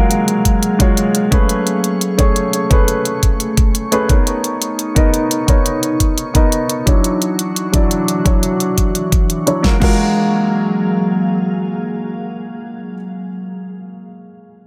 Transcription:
Already playing: ambient pad F#3 A#3 G#4 F5, grand piano G#3 F4 F#4 A#4 C#5
0.11 closed hi-hat
0.28 closed hi-hat
0.45 kick, closed hi-hat
0.63 closed hi-hat
0.79 grand piano G#3 F4 F#4 C#5, kick, closed hi-hat
0.97 closed hi-hat
1.15 closed hi-hat
1.31 grand piano A3 C#4 G#4 B4, ambient pad A3 C#6, kick, closed hi-hat
1.49 closed hi-hat
1.67 closed hi-hat
1.84 closed hi-hat
2.01 closed hi-hat
2.18 grand piano A3 C#4 G#4 C#5, kick, closed hi-hat
2.36 closed hi-hat
2.53 closed hi-hat
2.70 grand piano A3 C#4 G#4 B4, kick, closed hi-hat
2.88 closed hi-hat
3.05 closed hi-hat
3.23 kick, closed hi-hat
3.40 closed hi-hat
3.57 kick, closed hi-hat
3.75 closed hi-hat
3.92 grand piano A3 C#4 G#4 B4, closed hi-hat
4.08 grand piano B3 D#4 A#4 C#5, ambient pad D#4, kick, closed hi-hat
4.27 closed hi-hat
4.44 closed hi-hat
4.62 closed hi-hat
4.79 closed hi-hat
4.95 grand piano B3 D#4 A#4 D#5, kick, closed hi-hat
5.14 closed hi-hat
5.31 closed hi-hat
5.47 grand piano B3 D#4 A#4 C#5, kick, closed hi-hat
5.66 closed hi-hat
5.83 closed hi-hat
6.00 kick, closed hi-hat
6.18 closed hi-hat
6.34 grand piano B3 D#4 A#4 D#5, kick, closed hi-hat
6.52 closed hi-hat
6.70 closed hi-hat
6.86 ambient pad E3 D4 F#4, grand piano F#3 D4 E4 C#5, kick, closed hi-hat
7.04 closed hi-hat
7.22 closed hi-hat
7.39 closed hi-hat
7.56 closed hi-hat
7.72 grand piano F#3 D4 E4 D5, kick, closed hi-hat
7.91 closed hi-hat
8.08 closed hi-hat
8.24 grand piano F#3 D4 E4 C#5, kick, closed hi-hat
8.43 closed hi-hat
8.60 closed hi-hat
8.78 kick, closed hi-hat
8.95 closed hi-hat
9.12 kick, closed hi-hat
9.30 closed hi-hat
9.46 grand piano F#3 D4 E4 C#5, closed hi-hat
9.63 ambient pad F#3 A#3 G#4 F5, grand piano G#3 F4 F#4 A#4, kick, snare
9.80 grand piano G#3 F4 F#4 A#4, kick, crash

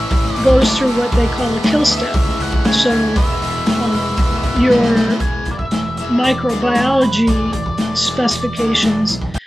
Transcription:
Already playing: overdriven electric guitar E3 A3 C#4 E4, lead electric guitar E5, glockenspiel C#6
0.11 picked electric bass A1, overdriven electric guitar A2 E3 A3 C#4 E4, kick, open hi-hat
0.24 snare
0.34 picked electric bass A1, overdriven electric guitar A2 E3 A3 C#4 E4, lead electric guitar D5, open hi-hat
0.49 kick
0.61 picked electric bass F#1, overdriven electric guitar A2 E3 A3 C#4 E4, glockenspiel A5, snare, open hi-hat
0.87 overdriven electric guitar A2 E3 A3 C#4 E4, glockenspiel E6, open hi-hat
1.12 picked electric bass E1, overdriven electric guitar E2 B2 E3 G#3 B3 E4, glockenspiel D6, kick, open hi-hat
1.38 picked electric bass E1, overdriven electric guitar E2 B2 E3 G#3 B3 E4, open hi-hat
1.63 picked electric bass D2, overdriven electric guitar E2 B2 E3 G#3 B3 E4, snare, open hi-hat
1.89 overdriven electric guitar E2 B2 E3 G#3 B3 E4, lead electric guitar E5, open hi-hat
2.14 picked electric bass C#2, overdriven electric guitar C#3 E3 G#3 C#4 E4, glockenspiel C#6, kick, open hi-hat
2.28 snare
2.40 picked electric bass C#2, overdriven electric guitar C#3 E3 G#3 C#4 E4, lead electric guitar F#5, open hi-hat
2.52 kick
2.65 overdriven electric guitar C#3 E3 G#3 C#4 E4, picked electric bass C#3, lead electric guitar G#5, glockenspiel C#6, snare, open hi-hat
2.90 picked electric bass D2, overdriven electric guitar C#3 E3 G#3 C#4 E4, open hi-hat
3.15 picked electric bass E1, overdriven electric guitar E2 B2 E3 G#3 B3 E4, lead electric guitar E5, glockenspiel B5, kick, open hi-hat
3.41 picked electric bass E1, overdriven electric guitar E2 B2 E3 G#3 B3 E4, open hi-hat
3.66 picked electric bass E1, overdriven electric guitar E2 B2 E3 G#3 B3 E4, glockenspiel C#6, snare, open hi-hat
3.92 picked electric bass E1, overdriven electric guitar E2 B2 E3 G#3 B3 E4, glockenspiel B5, open hi-hat
4.17 picked electric bass E1, overdriven electric guitar E2 B2 E3 G#3 B3 E4, kick, open hi-hat
4.31 snare
4.43 picked electric bass E1, overdriven electric guitar E2 B2 E3 G#3 B3 E4, kick, open hi-hat
4.56 kick
4.70 picked electric bass B1, overdriven electric guitar E2 B2 E3 G#3 B3 E4, glockenspiel G#5, snare
4.82 snare
4.95 overdriven electric guitar E2 B2 E3 G#3 B3 E4, snare
5.08 snare
5.20 picked electric bass E1, overdriven electric guitar E2 E3 G#3, lead electric guitar G#5, kick, closed hi-hat
5.45 picked electric bass E1, overdriven electric guitar E2 E3, kick, closed hi-hat
5.51 lead electric guitar D5
5.59 lead electric guitar E5, kick
5.71 picked electric bass E1, overdriven electric guitar E2 E3, snare, closed hi-hat
5.97 overdriven electric guitar E2 E3 G#3, lead electric guitar E5, closed hi-hat
6.24 picked electric bass E1, overdriven electric guitar E2 E3, lead electric guitar D5, closed hi-hat
6.49 picked electric bass D2, overdriven electric guitar E2 E3 G#3, closed hi-hat
6.63 lead electric guitar C#5
6.75 picked electric bass E1, overdriven electric guitar E2 E3, snare, closed hi-hat
7.01 picked electric bass E1, overdriven electric guitar E2 E3, lead electric guitar B4, closed hi-hat
7.27 picked electric bass E1, overdriven electric guitar E2 E3 G#3, lead electric guitar D5, kick, closed hi-hat
7.53 picked electric bass E1, overdriven electric guitar E2 E3, lead electric guitar D5, kick, closed hi-hat
7.66 kick
7.78 picked electric bass E1, overdriven electric guitar E2, snare, closed hi-hat
7.82 overdriven electric guitar E3
8.05 overdriven electric guitar E2 E3 G#3, closed hi-hat
8.31 picked electric bass E1, overdriven electric guitar E2 E3, closed hi-hat
8.56 picked electric bass D2, overdriven electric guitar E2 E3 G#3, closed hi-hat
8.82 picked electric bass E1, overdriven electric guitar E2 E3, snare, closed hi-hat
9.08 picked electric bass B1, overdriven electric guitar E2 E3, closed hi-hat
9.22 kick
9.34 picked electric bass A1, overdriven electric guitar A2, kick, closed hi-hat

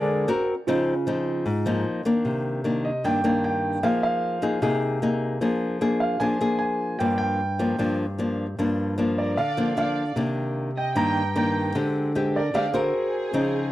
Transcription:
Already playing: nylon-string guitar D3 G#3 C4, grand piano D4 G#4 A#4 D5
0.28 nylon-string guitar C4 F#4 A#4
0.67 nylon-string guitar C#3 F3 C4 D#4, tine electric piano F4
1.07 nylon-string guitar F3 C4 D#4
1.46 nylon-string guitar G#2
1.66 nylon-string guitar F3 A#3 D#4
2.05 nylon-string guitar D#3 A#3 D4
2.25 nylon-string guitar C3
2.64 nylon-string guitar D#3 A#3 D4
2.85 grand piano D#5
3.04 nylon-string guitar G2 D#3 A#3 D4, grand piano G5
3.24 nylon-string guitar D#3 A#3 D4
3.44 grand piano G5
3.83 nylon-string guitar F3 A#3 D#4 G#4, grand piano F5
4.03 grand piano F5
4.42 nylon-string guitar A#3 D#4 G#4
4.62 nylon-string guitar C3 A#3 D#4 G#4
5.02 nylon-string guitar A#3 D#4 G#4
5.41 nylon-string guitar F3 A#3 D4 G#4
5.81 nylon-string guitar A#3 D4 G#4
6.00 grand piano F5
6.20 nylon-string guitar F3 A#3 D4 G#4, grand piano G#5
6.41 nylon-string guitar A#3 D4 G#4
6.59 grand piano G#5
6.99 nylon-string guitar G2 F3 A#3 D4, grand piano G5
7.18 grand piano G5
7.59 nylon-string guitar F3 A#3 D4
7.78 nylon-string guitar G2 F3 A#3 D4
8.19 nylon-string guitar F3 A#3 D4
8.59 nylon-string guitar G2 F3 A#3 D4
8.98 nylon-string guitar F3 A#3 D4
9.18 violin section A#4, grand piano D5
9.37 nylon-string guitar D3, violin section D5, grand piano F5
9.57 nylon-string guitar F3 A#3 D4
9.76 nylon-string guitar F3 A#3 D4, violin section D5, grand piano F5
10.16 nylon-string guitar C3 D#3 A#3 D4
10.76 violin section D#5, grand piano G5
10.95 nylon-string guitar G2 D#3 A#3 D4, violin section G5, grand piano A#5
11.34 nylon-string guitar D#3 A#3 D4, violin section G5, grand piano A#5
11.75 nylon-string guitar D3 G#3 C4 G4
12.15 nylon-string guitar G#3 C4 G4
12.34 violin section A#4, grand piano D5
12.54 nylon-string guitar D3 G#3 C4 G4, violin section D5, grand piano F5
12.73 nylon-string guitar C4 F#4 A#4, violin section G#4, grand piano C5
13.33 nylon-string guitar C#3 F3 C4 D#4

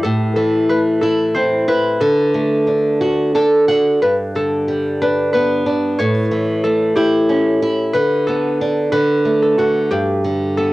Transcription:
Already playing: harp G4
0.03 nylon-string guitar A2, harp A4
0.36 nylon-string guitar E3, harp A4
0.69 nylon-string guitar A3, harp B4
1.01 nylon-string guitar E4, harp A4
1.35 nylon-string guitar C4, harp C5
1.68 nylon-string guitar E4, harp B4
2.00 nylon-string guitar D3, harp A4
2.34 nylon-string guitar A3
2.67 nylon-string guitar D4
3.01 nylon-string guitar F#4
3.35 nylon-string guitar D4 A4
3.68 nylon-string guitar F#4 F#5
4.02 nylon-string guitar G2, harp B4
4.35 nylon-string guitar D3, harp A4
4.68 nylon-string guitar G3
5.02 nylon-string guitar D4, harp B4
5.33 nylon-string guitar B3, harp B4
5.66 nylon-string guitar D4
5.99 nylon-string guitar A2, harp C#5
6.31 nylon-string guitar E3
6.64 nylon-string guitar A3, harp A4
6.95 nylon-string guitar E4, harp G4
7.29 nylon-string guitar C#4
7.62 nylon-string guitar E4
7.93 nylon-string guitar D3, harp B4
8.27 nylon-string guitar B3, harp A4
8.61 nylon-string guitar D4
8.92 nylon-string guitar D3, harp B4
9.25 nylon-string guitar A3
9.43 harp A4
9.58 nylon-string guitar D3, harp F#4
9.91 nylon-string guitar G2, harp G4
10.24 nylon-string guitar D3
10.57 nylon-string guitar B3, harp A4

